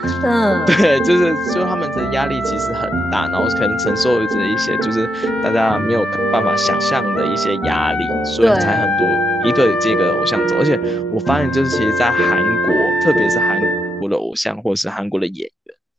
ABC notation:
X:1
M:3/4
L:1/8
Q:1/4=64
K:F
V:1 name="Oboe"
c3 d e2 | f2 c2 A B | d3 e ^f z | g2 d2 B z |
[K:Ddor] c3 a3 |]
V:2 name="Grand piano"
F,, [A,CA] [A,CA] [A,CA] C,, [B,DA] | F,, [A,CA] [A,CA] [A,CA] [A,CA] [A,CA] | G,, [G,B,B] [G,B,B] [G,B,B] D,, [A,Dc] | G,, [F,DB] [F,DB] [F,DB] [F,DB] [F,DB] |
[K:Ddor] F,, [F,DA] [F,DA] [F,DA] [F,DA] [F,DA] |]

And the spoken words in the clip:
嗯，对，就是就他们的压力其实很大，然后可能承受着一些就是大家没有办法想象的一些压力，所以才很多一个接一个偶像走。而且我发现，就是其实，在韩国，特别是韩国的偶像或者是韩国的演员。